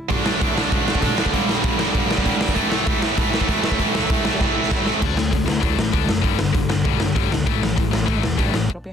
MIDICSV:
0, 0, Header, 1, 5, 480
1, 0, Start_track
1, 0, Tempo, 306905
1, 163, Time_signature, 4, 2, 24, 8
1, 13665, End_track
2, 0, Start_track
2, 0, Title_t, "Distorted electric guitar"
2, 0, Program_c, 0, 30
2, 842, Note_on_c, 0, 57, 77
2, 844, Note_on_c, 0, 50, 79
2, 1073, Note_off_c, 0, 50, 0
2, 1089, Note_off_c, 0, 57, 0
2, 13665, End_track
3, 0, Start_track
3, 0, Title_t, "Distorted electric guitar"
3, 0, Program_c, 1, 30
3, 152, Note_on_c, 1, 50, 77
3, 165, Note_on_c, 1, 57, 88
3, 167, Note_on_c, 1, 62, 94
3, 383, Note_off_c, 1, 57, 0
3, 390, Note_off_c, 1, 62, 0
3, 394, Note_off_c, 1, 50, 0
3, 396, Note_on_c, 1, 62, 86
3, 401, Note_on_c, 1, 57, 75
3, 413, Note_on_c, 1, 50, 64
3, 616, Note_off_c, 1, 50, 0
3, 629, Note_off_c, 1, 57, 0
3, 635, Note_on_c, 1, 50, 69
3, 645, Note_off_c, 1, 62, 0
3, 648, Note_on_c, 1, 57, 74
3, 651, Note_on_c, 1, 62, 82
3, 878, Note_off_c, 1, 62, 0
3, 897, Note_on_c, 1, 62, 100
3, 900, Note_off_c, 1, 57, 0
3, 902, Note_off_c, 1, 50, 0
3, 919, Note_on_c, 1, 57, 88
3, 924, Note_on_c, 1, 50, 84
3, 1096, Note_off_c, 1, 50, 0
3, 1103, Note_off_c, 1, 57, 0
3, 1115, Note_on_c, 1, 50, 76
3, 1117, Note_off_c, 1, 62, 0
3, 1122, Note_on_c, 1, 57, 87
3, 1135, Note_on_c, 1, 62, 86
3, 1348, Note_off_c, 1, 62, 0
3, 1358, Note_off_c, 1, 50, 0
3, 1363, Note_off_c, 1, 57, 0
3, 1366, Note_on_c, 1, 62, 106
3, 1377, Note_on_c, 1, 50, 86
3, 1381, Note_on_c, 1, 57, 94
3, 1606, Note_off_c, 1, 50, 0
3, 1609, Note_off_c, 1, 57, 0
3, 1619, Note_off_c, 1, 62, 0
3, 1625, Note_on_c, 1, 50, 65
3, 1628, Note_on_c, 1, 57, 78
3, 1637, Note_on_c, 1, 62, 83
3, 1838, Note_off_c, 1, 57, 0
3, 1842, Note_off_c, 1, 62, 0
3, 1856, Note_off_c, 1, 50, 0
3, 1857, Note_on_c, 1, 57, 74
3, 1861, Note_on_c, 1, 62, 73
3, 1875, Note_on_c, 1, 50, 66
3, 2074, Note_off_c, 1, 57, 0
3, 2076, Note_off_c, 1, 62, 0
3, 2083, Note_off_c, 1, 50, 0
3, 2086, Note_on_c, 1, 43, 78
3, 2100, Note_on_c, 1, 50, 89
3, 2105, Note_on_c, 1, 55, 93
3, 2299, Note_off_c, 1, 55, 0
3, 2309, Note_off_c, 1, 50, 0
3, 2314, Note_off_c, 1, 43, 0
3, 2318, Note_on_c, 1, 55, 89
3, 2328, Note_on_c, 1, 50, 80
3, 2333, Note_on_c, 1, 43, 69
3, 2524, Note_off_c, 1, 43, 0
3, 2534, Note_off_c, 1, 50, 0
3, 2543, Note_on_c, 1, 43, 79
3, 2549, Note_off_c, 1, 55, 0
3, 2553, Note_on_c, 1, 50, 66
3, 2568, Note_on_c, 1, 55, 89
3, 2752, Note_off_c, 1, 55, 0
3, 2760, Note_off_c, 1, 50, 0
3, 2771, Note_on_c, 1, 55, 90
3, 2776, Note_off_c, 1, 43, 0
3, 2779, Note_on_c, 1, 50, 84
3, 2795, Note_on_c, 1, 43, 80
3, 2994, Note_off_c, 1, 43, 0
3, 3005, Note_off_c, 1, 55, 0
3, 3010, Note_off_c, 1, 50, 0
3, 3013, Note_on_c, 1, 43, 73
3, 3024, Note_on_c, 1, 55, 89
3, 3029, Note_on_c, 1, 50, 78
3, 3243, Note_off_c, 1, 55, 0
3, 3253, Note_off_c, 1, 50, 0
3, 3260, Note_off_c, 1, 43, 0
3, 3262, Note_on_c, 1, 55, 104
3, 3272, Note_on_c, 1, 50, 87
3, 3278, Note_on_c, 1, 43, 85
3, 3501, Note_off_c, 1, 43, 0
3, 3520, Note_on_c, 1, 43, 75
3, 3523, Note_off_c, 1, 50, 0
3, 3531, Note_off_c, 1, 55, 0
3, 3542, Note_on_c, 1, 50, 83
3, 3549, Note_on_c, 1, 55, 91
3, 3720, Note_off_c, 1, 55, 0
3, 3736, Note_off_c, 1, 50, 0
3, 3738, Note_off_c, 1, 43, 0
3, 3739, Note_on_c, 1, 55, 85
3, 3755, Note_on_c, 1, 50, 75
3, 3757, Note_on_c, 1, 43, 64
3, 3970, Note_off_c, 1, 50, 0
3, 3974, Note_off_c, 1, 55, 0
3, 3976, Note_on_c, 1, 45, 85
3, 3983, Note_off_c, 1, 43, 0
3, 3988, Note_on_c, 1, 52, 94
3, 3992, Note_on_c, 1, 57, 105
3, 4219, Note_off_c, 1, 57, 0
3, 4225, Note_on_c, 1, 57, 98
3, 4227, Note_off_c, 1, 52, 0
3, 4233, Note_on_c, 1, 52, 91
3, 4242, Note_off_c, 1, 45, 0
3, 4248, Note_on_c, 1, 45, 70
3, 4451, Note_off_c, 1, 45, 0
3, 4457, Note_on_c, 1, 45, 77
3, 4464, Note_off_c, 1, 52, 0
3, 4470, Note_on_c, 1, 52, 80
3, 4471, Note_off_c, 1, 57, 0
3, 4477, Note_on_c, 1, 57, 89
3, 4715, Note_off_c, 1, 52, 0
3, 4720, Note_off_c, 1, 57, 0
3, 4726, Note_on_c, 1, 57, 96
3, 4731, Note_off_c, 1, 45, 0
3, 4733, Note_on_c, 1, 52, 94
3, 4753, Note_on_c, 1, 45, 87
3, 4941, Note_off_c, 1, 45, 0
3, 4951, Note_off_c, 1, 52, 0
3, 4959, Note_on_c, 1, 45, 70
3, 4969, Note_on_c, 1, 52, 77
3, 4970, Note_off_c, 1, 57, 0
3, 4976, Note_on_c, 1, 57, 103
3, 5155, Note_off_c, 1, 52, 0
3, 5166, Note_off_c, 1, 45, 0
3, 5169, Note_off_c, 1, 57, 0
3, 5174, Note_on_c, 1, 52, 93
3, 5176, Note_on_c, 1, 57, 99
3, 5185, Note_on_c, 1, 45, 87
3, 5413, Note_off_c, 1, 45, 0
3, 5416, Note_off_c, 1, 52, 0
3, 5432, Note_on_c, 1, 45, 67
3, 5435, Note_on_c, 1, 52, 65
3, 5446, Note_off_c, 1, 57, 0
3, 5452, Note_on_c, 1, 57, 85
3, 5665, Note_off_c, 1, 45, 0
3, 5667, Note_off_c, 1, 52, 0
3, 5677, Note_off_c, 1, 57, 0
3, 5684, Note_on_c, 1, 45, 73
3, 5684, Note_on_c, 1, 57, 88
3, 5686, Note_on_c, 1, 52, 84
3, 5913, Note_off_c, 1, 45, 0
3, 5916, Note_off_c, 1, 52, 0
3, 5931, Note_off_c, 1, 57, 0
3, 5932, Note_on_c, 1, 45, 92
3, 5935, Note_on_c, 1, 52, 86
3, 5950, Note_on_c, 1, 57, 96
3, 6127, Note_off_c, 1, 57, 0
3, 6145, Note_off_c, 1, 52, 0
3, 6146, Note_on_c, 1, 57, 85
3, 6149, Note_off_c, 1, 45, 0
3, 6164, Note_on_c, 1, 52, 82
3, 6168, Note_on_c, 1, 45, 71
3, 6395, Note_off_c, 1, 45, 0
3, 6411, Note_off_c, 1, 52, 0
3, 6413, Note_on_c, 1, 45, 70
3, 6414, Note_off_c, 1, 57, 0
3, 6430, Note_on_c, 1, 52, 74
3, 6432, Note_on_c, 1, 57, 85
3, 6629, Note_off_c, 1, 57, 0
3, 6630, Note_off_c, 1, 52, 0
3, 6640, Note_off_c, 1, 45, 0
3, 6647, Note_on_c, 1, 57, 104
3, 6648, Note_on_c, 1, 52, 95
3, 6659, Note_on_c, 1, 45, 74
3, 6870, Note_off_c, 1, 45, 0
3, 6889, Note_off_c, 1, 52, 0
3, 6889, Note_on_c, 1, 45, 72
3, 6894, Note_off_c, 1, 57, 0
3, 6908, Note_on_c, 1, 52, 81
3, 6913, Note_on_c, 1, 57, 78
3, 7087, Note_off_c, 1, 57, 0
3, 7102, Note_off_c, 1, 52, 0
3, 7105, Note_on_c, 1, 57, 98
3, 7107, Note_off_c, 1, 45, 0
3, 7121, Note_on_c, 1, 52, 91
3, 7126, Note_on_c, 1, 45, 87
3, 7329, Note_off_c, 1, 52, 0
3, 7330, Note_off_c, 1, 45, 0
3, 7345, Note_off_c, 1, 57, 0
3, 7348, Note_on_c, 1, 45, 72
3, 7348, Note_on_c, 1, 52, 79
3, 7364, Note_on_c, 1, 57, 73
3, 7555, Note_off_c, 1, 57, 0
3, 7565, Note_off_c, 1, 52, 0
3, 7573, Note_on_c, 1, 57, 79
3, 7583, Note_off_c, 1, 45, 0
3, 7584, Note_on_c, 1, 52, 68
3, 7602, Note_on_c, 1, 45, 67
3, 7809, Note_off_c, 1, 57, 0
3, 7815, Note_off_c, 1, 52, 0
3, 7823, Note_off_c, 1, 45, 0
3, 7833, Note_on_c, 1, 50, 77
3, 7833, Note_on_c, 1, 57, 78
3, 7852, Note_on_c, 1, 62, 90
3, 8034, Note_off_c, 1, 50, 0
3, 8051, Note_off_c, 1, 57, 0
3, 8053, Note_on_c, 1, 50, 70
3, 8069, Note_off_c, 1, 62, 0
3, 8070, Note_on_c, 1, 57, 71
3, 8279, Note_off_c, 1, 50, 0
3, 8288, Note_off_c, 1, 57, 0
3, 8304, Note_on_c, 1, 50, 72
3, 8308, Note_on_c, 1, 57, 76
3, 8518, Note_off_c, 1, 57, 0
3, 8525, Note_off_c, 1, 50, 0
3, 8537, Note_on_c, 1, 57, 79
3, 8541, Note_on_c, 1, 50, 68
3, 8743, Note_off_c, 1, 50, 0
3, 8745, Note_off_c, 1, 57, 0
3, 8762, Note_on_c, 1, 50, 83
3, 8764, Note_on_c, 1, 57, 79
3, 8790, Note_on_c, 1, 62, 95
3, 9003, Note_off_c, 1, 50, 0
3, 9005, Note_off_c, 1, 57, 0
3, 9018, Note_off_c, 1, 62, 0
3, 9030, Note_on_c, 1, 50, 64
3, 9038, Note_on_c, 1, 57, 64
3, 9248, Note_off_c, 1, 50, 0
3, 9252, Note_off_c, 1, 57, 0
3, 9266, Note_on_c, 1, 50, 72
3, 9283, Note_on_c, 1, 57, 75
3, 9284, Note_on_c, 1, 62, 73
3, 9462, Note_off_c, 1, 50, 0
3, 9481, Note_on_c, 1, 50, 61
3, 9484, Note_off_c, 1, 57, 0
3, 9503, Note_on_c, 1, 57, 69
3, 9505, Note_off_c, 1, 62, 0
3, 9714, Note_off_c, 1, 50, 0
3, 9720, Note_on_c, 1, 43, 87
3, 9725, Note_off_c, 1, 57, 0
3, 9741, Note_on_c, 1, 55, 91
3, 9742, Note_on_c, 1, 50, 85
3, 9952, Note_off_c, 1, 43, 0
3, 9961, Note_off_c, 1, 50, 0
3, 9971, Note_on_c, 1, 43, 65
3, 9974, Note_off_c, 1, 55, 0
3, 9980, Note_on_c, 1, 50, 78
3, 10190, Note_off_c, 1, 43, 0
3, 10204, Note_off_c, 1, 50, 0
3, 10209, Note_on_c, 1, 43, 76
3, 10226, Note_on_c, 1, 50, 82
3, 10438, Note_off_c, 1, 43, 0
3, 10447, Note_off_c, 1, 50, 0
3, 10463, Note_on_c, 1, 43, 71
3, 10471, Note_on_c, 1, 50, 72
3, 10686, Note_off_c, 1, 43, 0
3, 10690, Note_off_c, 1, 50, 0
3, 10705, Note_on_c, 1, 43, 77
3, 10711, Note_on_c, 1, 50, 88
3, 10727, Note_on_c, 1, 55, 101
3, 10936, Note_off_c, 1, 43, 0
3, 10940, Note_off_c, 1, 50, 0
3, 10948, Note_off_c, 1, 55, 0
3, 10958, Note_on_c, 1, 43, 66
3, 10968, Note_on_c, 1, 50, 85
3, 11161, Note_off_c, 1, 43, 0
3, 11178, Note_off_c, 1, 50, 0
3, 11180, Note_on_c, 1, 43, 74
3, 11198, Note_on_c, 1, 50, 77
3, 11204, Note_on_c, 1, 55, 94
3, 11414, Note_off_c, 1, 43, 0
3, 11423, Note_off_c, 1, 50, 0
3, 11426, Note_off_c, 1, 55, 0
3, 11452, Note_on_c, 1, 43, 67
3, 11452, Note_on_c, 1, 50, 64
3, 11661, Note_off_c, 1, 43, 0
3, 11661, Note_off_c, 1, 50, 0
3, 11672, Note_on_c, 1, 45, 81
3, 11691, Note_on_c, 1, 52, 89
3, 11695, Note_on_c, 1, 57, 88
3, 11884, Note_off_c, 1, 45, 0
3, 11903, Note_on_c, 1, 45, 75
3, 11911, Note_off_c, 1, 52, 0
3, 11913, Note_off_c, 1, 57, 0
3, 11929, Note_on_c, 1, 52, 79
3, 12123, Note_off_c, 1, 45, 0
3, 12135, Note_off_c, 1, 52, 0
3, 12142, Note_on_c, 1, 45, 75
3, 12154, Note_on_c, 1, 52, 77
3, 12357, Note_off_c, 1, 52, 0
3, 12364, Note_off_c, 1, 45, 0
3, 12376, Note_on_c, 1, 52, 81
3, 12382, Note_on_c, 1, 45, 73
3, 12584, Note_off_c, 1, 45, 0
3, 12584, Note_off_c, 1, 52, 0
3, 12603, Note_on_c, 1, 45, 96
3, 12603, Note_on_c, 1, 52, 107
3, 12627, Note_on_c, 1, 57, 105
3, 12837, Note_off_c, 1, 45, 0
3, 12848, Note_off_c, 1, 52, 0
3, 12856, Note_on_c, 1, 45, 78
3, 12860, Note_off_c, 1, 57, 0
3, 12882, Note_on_c, 1, 52, 89
3, 13077, Note_off_c, 1, 45, 0
3, 13089, Note_off_c, 1, 52, 0
3, 13096, Note_on_c, 1, 45, 85
3, 13107, Note_on_c, 1, 52, 84
3, 13115, Note_on_c, 1, 57, 80
3, 13335, Note_off_c, 1, 45, 0
3, 13341, Note_off_c, 1, 52, 0
3, 13345, Note_off_c, 1, 57, 0
3, 13358, Note_on_c, 1, 45, 64
3, 13370, Note_on_c, 1, 52, 61
3, 13577, Note_off_c, 1, 45, 0
3, 13583, Note_off_c, 1, 52, 0
3, 13610, Note_on_c, 1, 45, 76
3, 13613, Note_on_c, 1, 52, 87
3, 13665, Note_off_c, 1, 45, 0
3, 13665, Note_off_c, 1, 52, 0
3, 13665, End_track
4, 0, Start_track
4, 0, Title_t, "Picked electric bass"
4, 0, Program_c, 2, 34
4, 7855, Note_on_c, 2, 38, 98
4, 8060, Note_off_c, 2, 38, 0
4, 8069, Note_on_c, 2, 38, 86
4, 8297, Note_off_c, 2, 38, 0
4, 8332, Note_on_c, 2, 38, 77
4, 8543, Note_off_c, 2, 38, 0
4, 8552, Note_on_c, 2, 38, 82
4, 8779, Note_off_c, 2, 38, 0
4, 8808, Note_on_c, 2, 38, 92
4, 9009, Note_off_c, 2, 38, 0
4, 9018, Note_on_c, 2, 33, 81
4, 9252, Note_off_c, 2, 33, 0
4, 9287, Note_on_c, 2, 38, 80
4, 9483, Note_off_c, 2, 38, 0
4, 9492, Note_on_c, 2, 30, 76
4, 9729, Note_off_c, 2, 30, 0
4, 9768, Note_on_c, 2, 31, 93
4, 9980, Note_off_c, 2, 31, 0
4, 9990, Note_on_c, 2, 31, 86
4, 10218, Note_off_c, 2, 31, 0
4, 10244, Note_on_c, 2, 31, 88
4, 10441, Note_off_c, 2, 31, 0
4, 10451, Note_on_c, 2, 31, 90
4, 10689, Note_off_c, 2, 31, 0
4, 10719, Note_on_c, 2, 31, 102
4, 10939, Note_off_c, 2, 31, 0
4, 10949, Note_on_c, 2, 31, 81
4, 11179, Note_off_c, 2, 31, 0
4, 11199, Note_on_c, 2, 31, 96
4, 11424, Note_off_c, 2, 31, 0
4, 11443, Note_on_c, 2, 38, 89
4, 11667, Note_off_c, 2, 38, 0
4, 11687, Note_on_c, 2, 33, 95
4, 11909, Note_off_c, 2, 33, 0
4, 11922, Note_on_c, 2, 33, 77
4, 12147, Note_off_c, 2, 33, 0
4, 12167, Note_on_c, 2, 33, 84
4, 12389, Note_off_c, 2, 33, 0
4, 12397, Note_on_c, 2, 33, 85
4, 12625, Note_off_c, 2, 33, 0
4, 12640, Note_on_c, 2, 33, 97
4, 12866, Note_off_c, 2, 33, 0
4, 12886, Note_on_c, 2, 28, 83
4, 13110, Note_off_c, 2, 28, 0
4, 13118, Note_on_c, 2, 33, 78
4, 13346, Note_off_c, 2, 33, 0
4, 13354, Note_on_c, 2, 33, 84
4, 13584, Note_off_c, 2, 33, 0
4, 13602, Note_on_c, 2, 33, 92
4, 13665, Note_off_c, 2, 33, 0
4, 13665, End_track
5, 0, Start_track
5, 0, Title_t, "Drums"
5, 157, Note_on_c, 9, 46, 48
5, 164, Note_on_c, 9, 36, 89
5, 314, Note_off_c, 9, 46, 0
5, 320, Note_off_c, 9, 36, 0
5, 402, Note_on_c, 9, 38, 98
5, 558, Note_off_c, 9, 38, 0
5, 649, Note_on_c, 9, 36, 116
5, 657, Note_on_c, 9, 46, 54
5, 805, Note_off_c, 9, 36, 0
5, 813, Note_off_c, 9, 46, 0
5, 899, Note_on_c, 9, 38, 94
5, 1055, Note_off_c, 9, 38, 0
5, 1127, Note_on_c, 9, 36, 99
5, 1131, Note_on_c, 9, 46, 52
5, 1283, Note_off_c, 9, 36, 0
5, 1287, Note_off_c, 9, 46, 0
5, 1376, Note_on_c, 9, 38, 106
5, 1487, Note_on_c, 9, 36, 81
5, 1532, Note_off_c, 9, 38, 0
5, 1594, Note_on_c, 9, 46, 59
5, 1603, Note_off_c, 9, 36, 0
5, 1603, Note_on_c, 9, 36, 84
5, 1751, Note_off_c, 9, 46, 0
5, 1759, Note_off_c, 9, 36, 0
5, 1845, Note_on_c, 9, 38, 104
5, 1969, Note_on_c, 9, 36, 79
5, 2001, Note_off_c, 9, 38, 0
5, 2088, Note_on_c, 9, 46, 51
5, 2089, Note_off_c, 9, 36, 0
5, 2089, Note_on_c, 9, 36, 71
5, 2244, Note_off_c, 9, 46, 0
5, 2245, Note_off_c, 9, 36, 0
5, 2333, Note_on_c, 9, 38, 99
5, 2490, Note_off_c, 9, 38, 0
5, 2563, Note_on_c, 9, 46, 55
5, 2566, Note_on_c, 9, 36, 104
5, 2720, Note_off_c, 9, 46, 0
5, 2722, Note_off_c, 9, 36, 0
5, 2802, Note_on_c, 9, 38, 105
5, 2958, Note_off_c, 9, 38, 0
5, 3046, Note_on_c, 9, 36, 96
5, 3049, Note_on_c, 9, 46, 53
5, 3203, Note_off_c, 9, 36, 0
5, 3205, Note_off_c, 9, 46, 0
5, 3294, Note_on_c, 9, 38, 106
5, 3408, Note_on_c, 9, 36, 77
5, 3450, Note_off_c, 9, 38, 0
5, 3530, Note_off_c, 9, 36, 0
5, 3530, Note_on_c, 9, 36, 97
5, 3536, Note_on_c, 9, 46, 47
5, 3687, Note_off_c, 9, 36, 0
5, 3692, Note_off_c, 9, 46, 0
5, 3765, Note_on_c, 9, 38, 105
5, 3886, Note_on_c, 9, 36, 75
5, 3921, Note_off_c, 9, 38, 0
5, 3997, Note_on_c, 9, 46, 45
5, 4006, Note_off_c, 9, 36, 0
5, 4006, Note_on_c, 9, 36, 80
5, 4154, Note_off_c, 9, 46, 0
5, 4162, Note_off_c, 9, 36, 0
5, 4248, Note_on_c, 9, 38, 100
5, 4405, Note_off_c, 9, 38, 0
5, 4483, Note_on_c, 9, 46, 53
5, 4487, Note_on_c, 9, 36, 111
5, 4640, Note_off_c, 9, 46, 0
5, 4643, Note_off_c, 9, 36, 0
5, 4730, Note_on_c, 9, 38, 111
5, 4886, Note_off_c, 9, 38, 0
5, 4964, Note_on_c, 9, 46, 56
5, 4970, Note_on_c, 9, 36, 101
5, 5120, Note_off_c, 9, 46, 0
5, 5127, Note_off_c, 9, 36, 0
5, 5218, Note_on_c, 9, 38, 95
5, 5333, Note_on_c, 9, 36, 82
5, 5375, Note_off_c, 9, 38, 0
5, 5452, Note_off_c, 9, 36, 0
5, 5452, Note_on_c, 9, 36, 98
5, 5456, Note_on_c, 9, 46, 55
5, 5609, Note_off_c, 9, 36, 0
5, 5612, Note_off_c, 9, 46, 0
5, 5686, Note_on_c, 9, 38, 112
5, 5810, Note_on_c, 9, 36, 81
5, 5842, Note_off_c, 9, 38, 0
5, 5928, Note_on_c, 9, 46, 50
5, 5932, Note_off_c, 9, 36, 0
5, 5932, Note_on_c, 9, 36, 80
5, 6084, Note_off_c, 9, 46, 0
5, 6089, Note_off_c, 9, 36, 0
5, 6175, Note_on_c, 9, 38, 102
5, 6332, Note_off_c, 9, 38, 0
5, 6409, Note_on_c, 9, 46, 58
5, 6412, Note_on_c, 9, 36, 113
5, 6565, Note_off_c, 9, 46, 0
5, 6569, Note_off_c, 9, 36, 0
5, 6646, Note_on_c, 9, 38, 106
5, 6803, Note_off_c, 9, 38, 0
5, 6890, Note_on_c, 9, 38, 53
5, 6894, Note_on_c, 9, 36, 100
5, 7047, Note_off_c, 9, 38, 0
5, 7051, Note_off_c, 9, 36, 0
5, 7372, Note_on_c, 9, 36, 105
5, 7372, Note_on_c, 9, 38, 78
5, 7528, Note_off_c, 9, 36, 0
5, 7528, Note_off_c, 9, 38, 0
5, 7606, Note_on_c, 9, 38, 79
5, 7763, Note_off_c, 9, 38, 0
5, 7853, Note_on_c, 9, 36, 93
5, 7854, Note_on_c, 9, 49, 91
5, 8009, Note_off_c, 9, 36, 0
5, 8011, Note_off_c, 9, 49, 0
5, 8090, Note_on_c, 9, 38, 101
5, 8246, Note_off_c, 9, 38, 0
5, 8333, Note_on_c, 9, 36, 105
5, 8337, Note_on_c, 9, 46, 58
5, 8489, Note_off_c, 9, 36, 0
5, 8493, Note_off_c, 9, 46, 0
5, 8568, Note_on_c, 9, 38, 112
5, 8724, Note_off_c, 9, 38, 0
5, 8799, Note_on_c, 9, 46, 55
5, 8803, Note_on_c, 9, 36, 102
5, 8955, Note_off_c, 9, 46, 0
5, 8960, Note_off_c, 9, 36, 0
5, 9050, Note_on_c, 9, 38, 103
5, 9206, Note_off_c, 9, 38, 0
5, 9278, Note_on_c, 9, 46, 54
5, 9283, Note_on_c, 9, 36, 103
5, 9435, Note_off_c, 9, 46, 0
5, 9439, Note_off_c, 9, 36, 0
5, 9521, Note_on_c, 9, 38, 97
5, 9677, Note_off_c, 9, 38, 0
5, 9759, Note_on_c, 9, 36, 92
5, 9759, Note_on_c, 9, 46, 51
5, 9915, Note_off_c, 9, 36, 0
5, 9916, Note_off_c, 9, 46, 0
5, 9990, Note_on_c, 9, 38, 99
5, 10146, Note_off_c, 9, 38, 0
5, 10238, Note_on_c, 9, 36, 107
5, 10238, Note_on_c, 9, 46, 54
5, 10394, Note_off_c, 9, 36, 0
5, 10394, Note_off_c, 9, 46, 0
5, 10473, Note_on_c, 9, 38, 108
5, 10629, Note_off_c, 9, 38, 0
5, 10712, Note_on_c, 9, 46, 47
5, 10717, Note_on_c, 9, 36, 106
5, 10868, Note_off_c, 9, 46, 0
5, 10873, Note_off_c, 9, 36, 0
5, 10947, Note_on_c, 9, 38, 102
5, 11103, Note_off_c, 9, 38, 0
5, 11200, Note_on_c, 9, 36, 100
5, 11205, Note_on_c, 9, 46, 48
5, 11356, Note_off_c, 9, 36, 0
5, 11361, Note_off_c, 9, 46, 0
5, 11452, Note_on_c, 9, 38, 99
5, 11608, Note_off_c, 9, 38, 0
5, 11682, Note_on_c, 9, 36, 96
5, 11683, Note_on_c, 9, 46, 48
5, 11839, Note_off_c, 9, 36, 0
5, 11839, Note_off_c, 9, 46, 0
5, 11936, Note_on_c, 9, 38, 99
5, 12093, Note_off_c, 9, 38, 0
5, 12164, Note_on_c, 9, 36, 114
5, 12172, Note_on_c, 9, 46, 55
5, 12320, Note_off_c, 9, 36, 0
5, 12328, Note_off_c, 9, 46, 0
5, 12407, Note_on_c, 9, 38, 108
5, 12563, Note_off_c, 9, 38, 0
5, 12638, Note_on_c, 9, 46, 52
5, 12640, Note_on_c, 9, 36, 100
5, 12795, Note_off_c, 9, 46, 0
5, 12796, Note_off_c, 9, 36, 0
5, 12877, Note_on_c, 9, 38, 107
5, 13033, Note_off_c, 9, 38, 0
5, 13116, Note_on_c, 9, 46, 54
5, 13121, Note_on_c, 9, 36, 107
5, 13272, Note_off_c, 9, 46, 0
5, 13277, Note_off_c, 9, 36, 0
5, 13353, Note_on_c, 9, 38, 97
5, 13509, Note_off_c, 9, 38, 0
5, 13601, Note_on_c, 9, 46, 49
5, 13604, Note_on_c, 9, 36, 102
5, 13665, Note_off_c, 9, 36, 0
5, 13665, Note_off_c, 9, 46, 0
5, 13665, End_track
0, 0, End_of_file